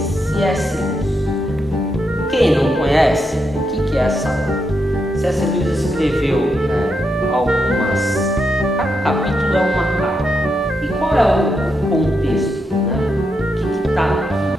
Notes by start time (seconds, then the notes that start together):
0.09 G1
0.13 A4
0.26 A#4
0.32 G3 A#3 D4 G4
0.46 D5
0.56 D2 C5
0.72 A#4
0.78 G3 A#3 D4 G4
0.93 A4
1.01 G1 G4
1.25 G3 A#3 D4 G4
1.48 D2
1.71 G3 A#3 D4 G4
1.94 A1 A4
2.08 A#4
2.17 A3 C4 D#4 A4
2.29 C5
2.40 D#2 D5
2.54 C5
2.62 A3 C4 D#4 A4 D5
2.75 C5
2.86 A1 A4
3.08 A3 C4 D#4 A4
3.33 D2
3.54 A3 C4 D#4 A4
3.78 G1 A4
3.91 A#4
3.99 G3 A#3 D4 G4
4.14 D5
4.24 D2 C5
4.46 G3 A#3 D4 G4 A#4
4.61 A4
4.69 G1 G4
4.92 G3 A#3 D4 G4
5.15 D2
5.37 G3 A#3 D4 G4
5.61 D2 A4
5.76 G4
5.82 F#3 A3 D4 F#4
5.95 A#4
6.00 A4
6.07 A1 A#4
6.22 A4
6.28 F#3 A3 D4 F#4 G4
6.53 D2 A4
6.68 A4
6.75 F#3 A3 D4 F#4
6.91 C5
6.99 A1
7.04 D5
7.21 F#3 A3 D4 F#4
7.46 C2 A#4
7.67 G3 C4 D#4 G4
7.71 C5
7.92 G2
8.14 G3 C4 D#4 G4 D5
8.37 C2 D#5
8.59 G3 C4 D#4 G4
8.63 D5
8.83 G2 C5
9.04 G3 C4 D#4 G4
9.09 A4
9.23 C5
9.28 D2 A#4
9.50 F#3 A3 D4 F#4
9.54 C5
9.74 A1
9.96 F#3 A3 D4 F#4
10.00 D5
10.19 D2
10.24 D#5
10.42 F#3 A3 D4 F#4 D5
10.65 A1
10.70 C5
10.88 F#3 A3 D4 F#4 D5
11.11 C2 A4
11.27 F#4 G4
11.33 G3 C4 D#4 G4
11.48 A4
11.57 D2 A#4
11.71 A4
11.80 G3 C4 D#4 G4
12.03 G1 G4
12.26 G3 A#3 D4 G4
12.70 G3 A#3 D4 G4
12.94 D2 A4
13.09 G4
13.16 F#3 A3 D4 F#4
13.32 A4
13.39 A1 A#4
13.53 A4
13.61 F#3 A3 D4 F#4 G4
13.85 D2 A4
13.97 A4
14.08 F#3 A3 D4 F#4
14.21 C5
14.30 G2 D5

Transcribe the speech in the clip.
C.S. Lewis. Quem não conhece, o que, que é essa obra? C.S. Lewis escreveu é, algumas. Cada capítulo é uma carta. E qual é o contexto? Né? O que está aqui